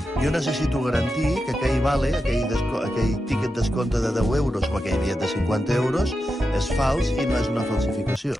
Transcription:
Already playing: tine electric piano C#4 D#4 F#4 A4, clean electric guitar G#4
0.04 horn section C#4 D#4 A4
0.16 fingered electric bass E1, tine electric piano B3 C#4 F#4 G#4, horn section C#4 E4 G#4, clean electric guitar E4
0.34 muted clean electric guitar stroke
0.46 clean electric guitar B3 D#5, horn section C#4 E4 G#4
0.64 fingered electric bass B1
0.75 clean electric guitar C#4, muted fingered electric bass stroke
0.93 fingered electric bass E2, horn section C#4 E4 G#4, clean electric guitar C#5
1.05 clean electric guitar C#5, muted clean electric guitar stroke
1.23 fingered electric bass B1, clean electric guitar C#4
1.35 clean electric guitar A#4, muted clean electric guitar stroke
1.53 clean electric guitar B3 B4, muted fingered electric bass stroke
1.65 fingered electric bass B1, horn section C#4 E4 G#4, clean electric guitar D#4 C#5
1.94 fingered electric bass E1, clean electric guitar C#4
2.13 clean electric guitar D#5
2.24 fingered electric bass F#1, clean electric guitar D#5, muted clean electric guitar stroke
2.42 clean electric guitar B3
2.53 fingered electric bass G#1, tine electric piano B3 D#4 F#4 A#4, horn section B3 F#4 A#4
2.72 muted clean electric guitar stroke
2.83 clean electric guitar G#3, horn section B3 F#4 A#4
3.02 fingered electric bass G#1, clean electric guitar F#3
3.13 clean electric guitar G#3, muted fingered electric bass stroke
3.31 fingered electric bass G#2, horn section B3 F#4 A#4, muted clean electric guitar stroke
3.61 fingered electric bass G#1, clean electric guitar G#3
3.73 clean electric guitar F#3
3.91 fingered electric bass G#1, muted clean electric guitar stroke
4.02 tine electric piano B3 D#4 F#4 A#4
4.21 fingered electric bass F#1, clean electric guitar F#3
4.32 fingered electric bass G#1
4.62 fingered electric bass D2, clean electric guitar B3 C#5
4.91 fingered electric bass C#2, tine electric piano B3 D#4 E4 G#4, horn section C#4 E4 B4, clean electric guitar C#4
5.09 muted clean electric guitar stroke
5.21 clean electric guitar B3 A#4, horn section C#4 E4 B4
5.39 fingered electric bass E2
5.51 clean electric guitar C#4, muted fingered electric bass stroke
5.69 fingered electric bass C#3, horn section C#4 E4 B4, clean electric guitar G#4
5.81 clean electric guitar F#4, muted clean electric guitar stroke
5.99 fingered electric bass C#2, clean electric guitar C#4
6.10 clean electric guitar G#4, muted clean electric guitar stroke
6.28 clean electric guitar B3, muted fingered electric bass stroke
6.40 fingered electric bass G#1, horn section C#4 E4 B4, clean electric guitar D#4 G#4
6.70 fingered electric bass E1, clean electric guitar C#4 A#4
6.98 fingered electric bass G#1, tine electric piano B3 D#4 E4 G#4, clean electric guitar B4 C#5, muted clean electric guitar stroke
7.17 clean electric guitar B3 C#5
7.29 fingered electric bass B1, tine electric piano C#4 D#4 F#4 A4, horn section C#4 D#4 A4
7.47 muted clean electric guitar stroke
7.59 clean electric guitar A3, horn section C#4 D#4 A4
7.77 fingered electric bass B1, clean electric guitar G#3
7.88 clean electric guitar A3, muted fingered electric bass stroke
8.06 fingered electric bass B2, horn section C#4 D#4 A4, muted clean electric guitar stroke

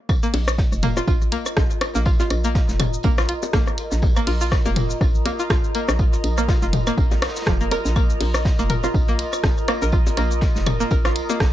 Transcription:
0.09 ambient pad F4, synth texture D#5, kick, cross-stick, tambourine, claves
0.23 synth pluck A#3, shaker
0.34 fm bass A#1, closed hi-hat, open hi-hat, low bongo
0.42 ambient pad D#5
0.48 ambient pad A#4, cross-stick, shaker
0.58 kick, snare, tambourine
0.72 fm bass F1, shaker
0.83 synth pluck A#3, closed hi-hat, mid tom, tambourine
0.97 synth pluck F4, cross-stick, low bongo, shaker
1.07 fm bass A#1, synth pluck F4, kick, tambourine
1.13 ambient pad A#5
1.21 shaker
1.32 synth pluck A#3, closed hi-hat, tambourine
1.46 cross-stick, claves, shaker
1.56 fm bass A#1, kick, cross-stick, snare, tambourine, low bongo
1.70 shaker
1.81 cross-stick, closed hi-hat, tambourine
1.95 fm bass A#1, synth pluck A#3, snare, shaker
2.05 synth pluck F4, kick, tambourine
2.20 synth pluck F4, closed hi-hat, low bongo, shaker
2.30 fm bass A#1, cross-stick, closed hi-hat, tambourine
2.44 synth pluck A#3, shaker
2.55 kick, snare, tambourine
2.69 fm bass F1, snare, shaker
2.80 cross-stick, closed hi-hat, mid tom, tambourine, low bongo, claves
2.93 shaker
3.03 fm bass A#1, synth pluck A#3, kick, tambourine
3.18 synth pluck F4, cross-stick, snare, shaker
3.28 synth pluck F4, closed hi-hat, tambourine
3.43 closed hi-hat, low bongo, shaker
3.53 fm bass A#1, synth pluck A#3, kick, cross-stick, snare, tambourine
3.67 cross-stick, shaker
3.78 closed hi-hat, tambourine
3.92 fm bass A#1, snare, shaker
4.02 kick, tambourine, low bongo
4.16 synth pluck A#3, cross-stick, claves, shaker
4.27 fm bass A#1, synth pluck F4, closed hi-hat, open hi-hat
4.41 synth pluck F4, shaker
4.51 kick, cross-stick, snare, tambourine
4.65 fm bass F1, synth pluck A#3, low bongo, shaker
4.76 closed hi-hat, mid tom, tambourine
4.90 shaker
5.01 fm bass A#1, kick, cross-stick, tambourine
5.15 shaker
5.25 synth pluck A#3, closed hi-hat, tambourine, low bongo
5.39 synth pluck F4, shaker
5.50 fm bass A#1, synth pluck F4, kick, cross-stick, snare, tambourine, claves
5.64 shaker
5.75 synth pluck A#3, closed hi-hat, tambourine
5.88 fm bass A#1, cross-stick, snare, low bongo, shaker
5.99 kick, tambourine
6.13 closed hi-hat, shaker
6.24 fm bass A#1, closed hi-hat, tambourine
6.38 synth pluck A#3, cross-stick, shaker
6.48 synth pluck F4, kick, snare, tambourine, low bongo
6.62 fm bass F1, synth pluck F4, snare, shaker
6.73 closed hi-hat, mid tom, tambourine
6.87 synth pluck A#3, cross-stick, claves, shaker
6.97 fm bass A#1, kick, tambourine
7.11 snare, low bongo, shaker
7.22 cross-stick, snare, closed hi-hat, tambourine
7.29 snare, tambourine
7.36 snare, tambourine, shaker
7.41 snare, tambourine
7.46 fm bass F1, synth pluck F3, kick, cross-stick, snare, tambourine
7.61 synth pluck A#3, shaker
7.71 synth pluck A#4, cross-stick, closed hi-hat, tambourine, low bongo
7.85 fm bass A#1, snare, shaker
7.96 synth pluck A#3, kick, cross-stick, tambourine, claves
8.10 shaker
8.20 fm bass A#1, closed hi-hat, open hi-hat, low bongo
8.34 cross-stick, shaker
8.45 kick, snare, tambourine
8.59 fm bass F1, synth pluck A#3, shaker
8.70 synth pluck A#4, closed hi-hat, mid tom, tambourine
8.84 synth pluck F4, cross-stick, low bongo, shaker
8.94 fm bass A#1, kick, tambourine
9.08 synth pluck A#3, shaker
9.19 closed hi-hat, tambourine
9.33 cross-stick, claves, shaker
9.44 fm bass A#1, kick, cross-stick, snare, tambourine, low bongo
9.57 shaker
9.68 synth pluck A#3, cross-stick, closed hi-hat, tambourine
9.82 fm bass A#1, synth pluck A#4, snare, shaker
9.92 synth pluck F4, kick, tambourine
10.07 closed hi-hat, low bongo, shaker
10.17 fm bass A#1, synth pluck A#3, cross-stick, closed hi-hat, tambourine
10.31 shaker
10.41 kick, snare, tambourine
10.56 fm bass F1, snare, shaker
10.66 cross-stick, closed hi-hat, mid tom, tambourine, low bongo, claves
10.80 synth pluck A#3, shaker
10.91 fm bass A#1, synth pluck A#4, kick, tambourine
11.05 synth pluck F4, cross-stick, snare, shaker
11.16 closed hi-hat, tambourine
11.30 synth pluck A#3, closed hi-hat, low bongo, shaker
11.40 fm bass A#1, kick, cross-stick, snare, tambourine

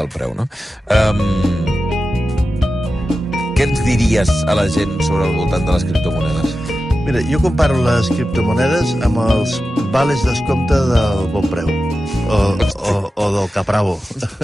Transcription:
0.94 fingered electric bass F1, clean electric guitar F2 D#5, kick, closed hi-hat
1.19 clean electric guitar B3 C#5, closed hi-hat
1.42 clean electric guitar F3, snare, closed hi-hat
1.67 fingered electric bass F1, clean electric guitar G#3 A#4, closed hi-hat
1.89 clean electric guitar D#4 G#4, closed hi-hat
2.13 fingered electric bass B1, clean electric guitar B3, closed hi-hat
2.37 fingered electric bass G#1, clean electric guitar F3, kick, closed hi-hat
2.61 fingered electric bass B1, clean electric guitar F2 D#5, kick, closed hi-hat
2.85 clean electric guitar B3 C#5, closed hi-hat
3.09 clean electric guitar F3, snare, closed hi-hat
3.33 clean electric guitar G#3 A#4, closed hi-hat
3.56 fingered electric bass B1, clean electric guitar G#2 G#4, kick, closed hi-hat
3.79 fingered electric bass F1, clean electric guitar F#2, closed hi-hat
4.04 fingered electric bass A#1, clean electric guitar F2, kick, closed hi-hat
4.27 clean electric guitar D#2 D#5, fingered electric bass D#2, kick, closed hi-hat
4.50 clean electric guitar C#4 C#5, snare, closed hi-hat
4.74 clean electric guitar D#3, snare, closed hi-hat
4.99 fingered electric bass D#2, clean electric guitar A#3 A#4, closed hi-hat
5.24 clean electric guitar F#4 G#4, closed hi-hat
5.46 fingered electric bass A#1, clean electric guitar C#4, closed hi-hat
5.70 fingered electric bass F#2, clean electric guitar D#3, kick, closed hi-hat
5.95 fingered electric bass A#1, clean electric guitar D#5, kick, closed hi-hat
6.19 clean electric guitar C#4 C#5, closed hi-hat
6.43 clean electric guitar D#3, snare, closed hi-hat
6.67 clean electric guitar G#3 A#4, closed hi-hat
6.78 clean electric guitar A#3
6.90 fingered electric bass A#1, clean electric guitar G#4, kick, closed hi-hat
7.14 fingered electric bass D#2, closed hi-hat
7.38 fingered electric bass D#2, clean electric guitar D#2, kick, closed hi-hat
7.61 fingered electric bass F2, clean electric guitar F2 D#5, kick, closed hi-hat
7.86 clean electric guitar B3 C#5, closed hi-hat
8.09 clean electric guitar F3, snare, closed hi-hat
8.33 fingered electric bass F2, clean electric guitar G#3 A#4, closed hi-hat
8.57 clean electric guitar D#4 G#4, closed hi-hat
8.80 fingered electric bass B2, clean electric guitar B3, closed hi-hat
9.04 fingered electric bass G#2, clean electric guitar F3, kick, closed hi-hat
9.27 clean electric guitar F2 D#5, fingered electric bass B2, kick, closed hi-hat
9.52 clean electric guitar B3 C#5, closed hi-hat
9.76 clean electric guitar F3, snare, closed hi-hat
9.99 clean electric guitar G#3 A#4, closed hi-hat
10.24 fingered electric bass B2, clean electric guitar D#4 G#4, kick, snare, closed hi-hat
10.46 fingered electric bass F2, clean electric guitar B3, closed hi-hat
10.71 fingered electric bass F2, clean electric guitar F3, kick, closed hi-hat
10.94 fingered electric bass D#2, clean electric guitar D#2 D#3 A#3 C#4 D#5, kick, closed hi-hat
10.99 clean electric guitar F#4
11.19 clean electric guitar C#4 C#5, closed hi-hat
11.42 clean electric guitar D#3, snare, closed hi-hat
11.66 fingered electric bass D#2, clean electric guitar A#3 A#4, closed hi-hat
11.90 clean electric guitar F#4 G#4, snare, closed hi-hat
12.13 fingered electric bass A#1, clean electric guitar C#4, snare, closed hi-hat
12.38 fingered electric bass F#2, clean electric guitar D#3, kick, closed hi-hat
12.61 fingered electric bass A#1, clean electric guitar D#2 D#5, kick, closed hi-hat

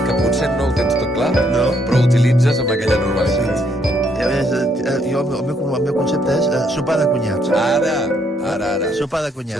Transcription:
Already playing: 808-style bass B1, grand piano F#3 B3 D4 F#4 A4
0.07 grand piano F#3 B3 D4, vibraphone B4
0.12 grand piano A4
0.19 808-style bass B1, vibraphone D5
0.36 grand piano F#3 B3 D4, vibraphone E5
0.40 grand piano A4
0.57 808-style bass D2
0.68 808-style bass B1
0.74 808-style bass B1, grand piano F#3 B3 D4, vibraphone D5
0.79 grand piano A4
0.96 vibraphone C#5
1.13 grand piano F#3 B3 D4
1.18 grand piano A4
1.32 808-style bass B1, grand piano G3 B3 E4, vibraphone D5
1.36 grand piano B4
1.61 grand piano G3 B3 E4, vibraphone C#5
1.66 grand piano B4
1.73 vibraphone B4
1.90 808-style bass B2, grand piano G3 B3 E4, vibraphone C#5
1.95 grand piano B4
2.50 vibraphone B4
2.68 vibraphone A4
2.86 808-style bass B1, grand piano G3 D4 F#4, vibraphone C#5
2.90 grand piano B4
3.15 grand piano G3 D4 F#4, vibraphone B4
3.20 grand piano B4
3.27 808-style bass B1, vibraphone D5
3.43 grand piano G3 D4 F#4, vibraphone E5
3.48 grand piano B4
3.82 808-style bass B1, grand piano G3 D4 F#4, vibraphone D5
3.87 grand piano D5
4.03 vibraphone E5
4.20 grand piano G3 D4 F#4, vibraphone D5
4.25 grand piano B4
4.39 grand piano F#3 B3 D4, vibraphone D5
4.44 grand piano A4
4.69 grand piano F#3 B3 D4
4.74 grand piano F#4
4.80 vibraphone B4
4.97 grand piano F#3 B3 D4, vibraphone C#5
5.01 grand piano A4
5.57 vibraphone B4
5.76 vibraphone A4
5.93 grand piano F#3 B3 D4, vibraphone C#5
5.98 grand piano A4
6.22 grand piano F#3 B3 D4, vibraphone B4
6.27 grand piano A4
6.34 vibraphone D5
6.51 grand piano F#3 B3 D4, vibraphone E5
6.56 grand piano A4
6.90 grand piano F#3 B3 D4, vibraphone D5
6.94 grand piano A4
7.11 vibraphone C#5
7.29 grand piano F#3 B3 D4
7.33 grand piano A4
7.47 grand piano G3 B3 E4, vibraphone D5
7.52 grand piano B4
7.77 grand piano G3 B3 E4, vibraphone C#5
7.81 grand piano B4
7.88 vibraphone B4
8.05 grand piano G3 B3 E4, vibraphone C#5
8.10 grand piano B4
8.65 vibraphone B4
8.84 vibraphone A4

